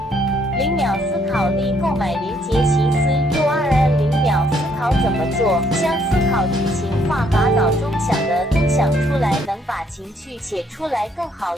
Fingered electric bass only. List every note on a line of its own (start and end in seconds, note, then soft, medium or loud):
0.11 0.88 C2 medium
1.33 2.09 C2 medium
2.52 3.28 D2 medium
3.71 4.48 D2 loud
4.91 5.68 C2 loud
6.12 6.68 C2 loud
6.71 6.90 F1 medium
6.91 7.09 G1 medium
7.12 7.30 A1 medium
7.32 8.08 A1 medium
8.51 9.27 D2 medium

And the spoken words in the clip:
零秒思考力购买链接：习思 URL。零秒思考怎么做？将思考剧情化，把脑中想的都想出来，能把情绪写出来更好。